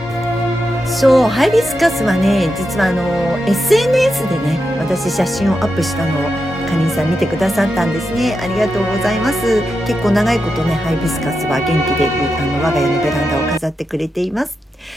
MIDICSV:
0, 0, Header, 1, 10, 480
1, 0, Start_track
1, 0, Key_signature, -5, "minor"
1, 0, Tempo, 967742
1, 1317, Time_signature, 3, 2, 24, 8
1, 2270, Tempo, 933126
1, 5150, Tempo, 996678
1, 5630, Tempo, 950872
1, 6843, End_track
2, 0, Start_track
2, 0, Title_t, "Violin section"
2, 0, Program_c, 0, 48
2, 0, Note_on_c, 0, 77, 47
2, 1772, Note_off_c, 0, 77, 0
2, 1796, Note_on_c, 0, 77, 39
2, 2264, Note_off_c, 0, 77, 0
2, 2273, Note_on_c, 0, 80, 43
2, 2752, Note_on_c, 0, 78, 47
2, 2754, Note_off_c, 0, 80, 0
2, 3713, Note_off_c, 0, 78, 0
2, 3717, Note_on_c, 0, 77, 47
2, 4178, Note_off_c, 0, 77, 0
2, 4180, Note_on_c, 0, 78, 50
2, 5139, Note_off_c, 0, 78, 0
2, 5145, Note_on_c, 0, 78, 48
2, 5617, Note_off_c, 0, 78, 0
2, 5874, Note_on_c, 0, 78, 46
2, 6332, Note_off_c, 0, 78, 0
2, 6337, Note_on_c, 0, 78, 54
2, 6817, Note_off_c, 0, 78, 0
2, 6823, Note_on_c, 0, 78, 51
2, 6843, Note_off_c, 0, 78, 0
2, 6843, End_track
3, 0, Start_track
3, 0, Title_t, "Clarinet"
3, 0, Program_c, 1, 71
3, 0, Note_on_c, 1, 77, 57
3, 575, Note_off_c, 1, 77, 0
3, 594, Note_on_c, 1, 75, 46
3, 834, Note_on_c, 1, 73, 55
3, 842, Note_off_c, 1, 75, 0
3, 1315, Note_off_c, 1, 73, 0
3, 1318, Note_on_c, 1, 70, 54
3, 2027, Note_on_c, 1, 73, 46
3, 2034, Note_off_c, 1, 70, 0
3, 2272, Note_on_c, 1, 72, 50
3, 2280, Note_off_c, 1, 73, 0
3, 2392, Note_on_c, 1, 68, 46
3, 2400, Note_off_c, 1, 72, 0
3, 2514, Note_on_c, 1, 70, 49
3, 2522, Note_off_c, 1, 68, 0
3, 2747, Note_off_c, 1, 70, 0
3, 2751, Note_on_c, 1, 73, 60
3, 3481, Note_on_c, 1, 72, 50
3, 3489, Note_off_c, 1, 73, 0
3, 3643, Note_off_c, 1, 72, 0
3, 3712, Note_on_c, 1, 70, 54
3, 4040, Note_off_c, 1, 70, 0
3, 4185, Note_on_c, 1, 66, 62
3, 4907, Note_on_c, 1, 70, 54
3, 4915, Note_off_c, 1, 66, 0
3, 5147, Note_off_c, 1, 70, 0
3, 5150, Note_on_c, 1, 68, 61
3, 5388, Note_on_c, 1, 66, 54
3, 5395, Note_off_c, 1, 68, 0
3, 5509, Note_on_c, 1, 73, 60
3, 5517, Note_off_c, 1, 66, 0
3, 5629, Note_on_c, 1, 78, 80
3, 5637, Note_off_c, 1, 73, 0
3, 6337, Note_on_c, 1, 77, 65
3, 6345, Note_off_c, 1, 78, 0
3, 6575, Note_on_c, 1, 75, 75
3, 6582, Note_off_c, 1, 77, 0
3, 6843, Note_off_c, 1, 75, 0
3, 6843, End_track
4, 0, Start_track
4, 0, Title_t, "Flute"
4, 0, Program_c, 2, 73
4, 0, Note_on_c, 2, 77, 52
4, 577, Note_off_c, 2, 77, 0
4, 600, Note_on_c, 2, 75, 44
4, 836, Note_on_c, 2, 73, 46
4, 843, Note_off_c, 2, 75, 0
4, 1314, Note_off_c, 2, 73, 0
4, 1317, Note_on_c, 2, 70, 52
4, 1878, Note_off_c, 2, 70, 0
4, 2031, Note_on_c, 2, 73, 46
4, 2266, Note_off_c, 2, 73, 0
4, 2268, Note_on_c, 2, 72, 47
4, 2391, Note_on_c, 2, 68, 45
4, 2399, Note_off_c, 2, 72, 0
4, 2511, Note_on_c, 2, 70, 46
4, 2518, Note_off_c, 2, 68, 0
4, 2755, Note_on_c, 2, 73, 53
4, 2763, Note_off_c, 2, 70, 0
4, 3480, Note_on_c, 2, 72, 49
4, 3487, Note_off_c, 2, 73, 0
4, 3711, Note_on_c, 2, 70, 50
4, 3719, Note_off_c, 2, 72, 0
4, 4046, Note_off_c, 2, 70, 0
4, 4185, Note_on_c, 2, 66, 57
4, 4911, Note_on_c, 2, 70, 55
4, 4919, Note_off_c, 2, 66, 0
4, 5153, Note_on_c, 2, 68, 54
4, 5160, Note_off_c, 2, 70, 0
4, 5389, Note_on_c, 2, 66, 54
4, 5397, Note_off_c, 2, 68, 0
4, 5502, Note_off_c, 2, 66, 0
4, 5505, Note_on_c, 2, 73, 55
4, 5630, Note_on_c, 2, 78, 67
4, 5638, Note_off_c, 2, 73, 0
4, 6339, Note_on_c, 2, 77, 66
4, 6346, Note_off_c, 2, 78, 0
4, 6575, Note_on_c, 2, 75, 68
4, 6582, Note_off_c, 2, 77, 0
4, 6843, Note_off_c, 2, 75, 0
4, 6843, End_track
5, 0, Start_track
5, 0, Title_t, "Violin section"
5, 0, Program_c, 3, 48
5, 0, Note_on_c, 3, 70, 41
5, 0, Note_on_c, 3, 73, 37
5, 92, Note_off_c, 3, 70, 0
5, 100, Note_off_c, 3, 73, 0
5, 106, Note_on_c, 3, 73, 43
5, 348, Note_on_c, 3, 75, 39
5, 353, Note_on_c, 3, 72, 37
5, 354, Note_off_c, 3, 73, 0
5, 834, Note_on_c, 3, 70, 42
5, 834, Note_on_c, 3, 73, 44
5, 835, Note_off_c, 3, 75, 0
5, 837, Note_off_c, 3, 72, 0
5, 1072, Note_off_c, 3, 73, 0
5, 1075, Note_on_c, 3, 72, 40
5, 1305, Note_off_c, 3, 70, 0
5, 1316, Note_on_c, 3, 70, 40
5, 1545, Note_on_c, 3, 73, 43
5, 1548, Note_off_c, 3, 70, 0
5, 1775, Note_off_c, 3, 72, 0
5, 1781, Note_off_c, 3, 73, 0
5, 1785, Note_on_c, 3, 70, 42
5, 1787, Note_on_c, 3, 73, 39
5, 2259, Note_off_c, 3, 73, 0
5, 2266, Note_on_c, 3, 72, 45
5, 2750, Note_off_c, 3, 70, 0
5, 2751, Note_off_c, 3, 72, 0
5, 2756, Note_on_c, 3, 70, 40
5, 2757, Note_off_c, 3, 70, 0
5, 2757, Note_on_c, 3, 70, 42
5, 3229, Note_off_c, 3, 70, 0
5, 3234, Note_on_c, 3, 73, 45
5, 3235, Note_on_c, 3, 70, 41
5, 3471, Note_on_c, 3, 75, 46
5, 3476, Note_off_c, 3, 73, 0
5, 3701, Note_off_c, 3, 70, 0
5, 3709, Note_off_c, 3, 75, 0
5, 3716, Note_on_c, 3, 73, 49
5, 3717, Note_on_c, 3, 75, 45
5, 3947, Note_on_c, 3, 72, 46
5, 3949, Note_off_c, 3, 73, 0
5, 4177, Note_off_c, 3, 75, 0
5, 4182, Note_on_c, 3, 70, 47
5, 4185, Note_off_c, 3, 72, 0
5, 4186, Note_on_c, 3, 73, 47
5, 4420, Note_off_c, 3, 70, 0
5, 4421, Note_on_c, 3, 72, 50
5, 4658, Note_off_c, 3, 73, 0
5, 4664, Note_on_c, 3, 73, 45
5, 4666, Note_off_c, 3, 72, 0
5, 4666, Note_on_c, 3, 70, 42
5, 5134, Note_off_c, 3, 70, 0
5, 5136, Note_off_c, 3, 73, 0
5, 5140, Note_on_c, 3, 70, 51
5, 5142, Note_on_c, 3, 73, 50
5, 5615, Note_off_c, 3, 70, 0
5, 5616, Note_off_c, 3, 73, 0
5, 5865, Note_on_c, 3, 72, 49
5, 5869, Note_on_c, 3, 70, 52
5, 6327, Note_off_c, 3, 70, 0
5, 6327, Note_off_c, 3, 72, 0
5, 6333, Note_on_c, 3, 70, 49
5, 6334, Note_on_c, 3, 72, 50
5, 6815, Note_off_c, 3, 70, 0
5, 6815, Note_off_c, 3, 72, 0
5, 6824, Note_on_c, 3, 70, 51
5, 6825, Note_on_c, 3, 72, 51
5, 6843, Note_off_c, 3, 70, 0
5, 6843, Note_off_c, 3, 72, 0
5, 6843, End_track
6, 0, Start_track
6, 0, Title_t, "Harp"
6, 0, Program_c, 4, 46
6, 0, Note_on_c, 4, 46, 37
6, 0, Note_on_c, 4, 61, 29
6, 0, Note_on_c, 4, 65, 29
6, 0, Note_on_c, 4, 70, 29
6, 1229, Note_on_c, 4, 49, 38
6, 1252, Note_on_c, 4, 58, 30
6, 1268, Note_off_c, 4, 65, 0
6, 1274, Note_on_c, 4, 65, 30
6, 1290, Note_off_c, 4, 70, 0
6, 1291, Note_off_c, 4, 46, 0
6, 1296, Note_on_c, 4, 70, 31
6, 1731, Note_off_c, 4, 61, 0
6, 2662, Note_on_c, 4, 42, 37
6, 2678, Note_off_c, 4, 58, 0
6, 2684, Note_on_c, 4, 58, 33
6, 2700, Note_off_c, 4, 65, 0
6, 2707, Note_on_c, 4, 65, 32
6, 2725, Note_off_c, 4, 70, 0
6, 2727, Note_off_c, 4, 49, 0
6, 2731, Note_on_c, 4, 70, 31
6, 4093, Note_on_c, 4, 46, 43
6, 4110, Note_off_c, 4, 58, 0
6, 4116, Note_on_c, 4, 58, 33
6, 4140, Note_on_c, 4, 66, 33
6, 4157, Note_off_c, 4, 70, 0
6, 4159, Note_off_c, 4, 42, 0
6, 4163, Note_on_c, 4, 70, 33
6, 4181, Note_off_c, 4, 65, 0
6, 5544, Note_on_c, 4, 51, 45
6, 5559, Note_off_c, 4, 58, 0
6, 5565, Note_on_c, 4, 58, 40
6, 5580, Note_off_c, 4, 66, 0
6, 5586, Note_on_c, 4, 66, 39
6, 5605, Note_off_c, 4, 46, 0
6, 5607, Note_on_c, 4, 72, 38
6, 6127, Note_off_c, 4, 70, 0
6, 6843, Note_off_c, 4, 51, 0
6, 6843, Note_off_c, 4, 58, 0
6, 6843, Note_off_c, 4, 66, 0
6, 6843, Note_off_c, 4, 72, 0
6, 6843, End_track
7, 0, Start_track
7, 0, Title_t, "Viola section"
7, 0, Program_c, 5, 48
7, 0, Note_on_c, 5, 65, 66
7, 577, Note_off_c, 5, 65, 0
7, 595, Note_on_c, 5, 63, 59
7, 833, Note_off_c, 5, 63, 0
7, 833, Note_on_c, 5, 61, 56
7, 1314, Note_off_c, 5, 61, 0
7, 1314, Note_on_c, 5, 58, 64
7, 2016, Note_off_c, 5, 58, 0
7, 2027, Note_on_c, 5, 61, 58
7, 2264, Note_on_c, 5, 60, 56
7, 2268, Note_off_c, 5, 61, 0
7, 2386, Note_off_c, 5, 60, 0
7, 2389, Note_on_c, 5, 56, 53
7, 2506, Note_on_c, 5, 58, 60
7, 2511, Note_off_c, 5, 56, 0
7, 2745, Note_off_c, 5, 58, 0
7, 2749, Note_on_c, 5, 61, 70
7, 3478, Note_off_c, 5, 61, 0
7, 3478, Note_on_c, 5, 60, 59
7, 3711, Note_on_c, 5, 58, 61
7, 3712, Note_off_c, 5, 60, 0
7, 4184, Note_off_c, 5, 58, 0
7, 4184, Note_on_c, 5, 54, 75
7, 4907, Note_on_c, 5, 58, 68
7, 4908, Note_off_c, 5, 54, 0
7, 5143, Note_off_c, 5, 58, 0
7, 5143, Note_on_c, 5, 56, 66
7, 5382, Note_on_c, 5, 54, 67
7, 5383, Note_off_c, 5, 56, 0
7, 5503, Note_on_c, 5, 61, 68
7, 5507, Note_off_c, 5, 54, 0
7, 5622, Note_on_c, 5, 66, 92
7, 5626, Note_off_c, 5, 61, 0
7, 6336, Note_off_c, 5, 66, 0
7, 6338, Note_on_c, 5, 65, 80
7, 6569, Note_on_c, 5, 63, 85
7, 6576, Note_off_c, 5, 65, 0
7, 6843, Note_off_c, 5, 63, 0
7, 6843, End_track
8, 0, Start_track
8, 0, Title_t, "French horn section"
8, 0, Program_c, 6, 60
8, 0, Note_on_c, 6, 53, 42
8, 0, Note_on_c, 6, 61, 43
8, 1303, Note_off_c, 6, 61, 0
8, 1319, Note_on_c, 6, 58, 44
8, 2735, Note_off_c, 6, 53, 0
8, 2746, Note_on_c, 6, 53, 44
8, 4161, Note_off_c, 6, 53, 0
8, 4181, Note_off_c, 6, 58, 0
8, 4186, Note_on_c, 6, 54, 48
8, 4187, Note_on_c, 6, 58, 51
8, 5551, Note_off_c, 6, 54, 0
8, 5551, Note_off_c, 6, 58, 0
8, 5633, Note_on_c, 6, 60, 56
8, 5634, Note_on_c, 6, 58, 53
8, 5816, Note_off_c, 6, 60, 0
8, 5817, Note_off_c, 6, 58, 0
8, 6843, End_track
9, 0, Start_track
9, 0, Title_t, "Cello section"
9, 0, Program_c, 7, 48
9, 0, Note_on_c, 7, 46, 44
9, 819, Note_off_c, 7, 46, 0
9, 841, Note_on_c, 7, 48, 43
9, 1318, Note_off_c, 7, 48, 0
9, 1321, Note_on_c, 7, 49, 44
9, 2734, Note_off_c, 7, 49, 0
9, 2751, Note_on_c, 7, 42, 45
9, 3693, Note_off_c, 7, 42, 0
9, 3711, Note_on_c, 7, 44, 44
9, 4175, Note_off_c, 7, 44, 0
9, 4184, Note_on_c, 7, 46, 50
9, 5609, Note_off_c, 7, 46, 0
9, 5628, Note_on_c, 7, 39, 60
9, 6050, Note_off_c, 7, 39, 0
9, 6103, Note_on_c, 7, 39, 55
9, 6519, Note_off_c, 7, 39, 0
9, 6576, Note_on_c, 7, 39, 61
9, 6843, Note_off_c, 7, 39, 0
9, 6843, End_track
10, 0, Start_track
10, 0, Title_t, "Double bass section"
10, 0, Program_c, 8, 48
10, 0, Note_on_c, 8, 34, 46
10, 818, Note_off_c, 8, 34, 0
10, 840, Note_on_c, 8, 36, 40
10, 1318, Note_off_c, 8, 36, 0
10, 1318, Note_on_c, 8, 37, 43
10, 2733, Note_off_c, 8, 37, 0
10, 2753, Note_on_c, 8, 30, 49
10, 3694, Note_off_c, 8, 30, 0
10, 3713, Note_on_c, 8, 32, 42
10, 4175, Note_off_c, 8, 32, 0
10, 4186, Note_on_c, 8, 34, 56
10, 5610, Note_off_c, 8, 34, 0
10, 5631, Note_on_c, 8, 39, 62
10, 6052, Note_off_c, 8, 39, 0
10, 6106, Note_on_c, 8, 39, 67
10, 6520, Note_off_c, 8, 39, 0
10, 6577, Note_on_c, 8, 39, 64
10, 6843, Note_off_c, 8, 39, 0
10, 6843, End_track
0, 0, End_of_file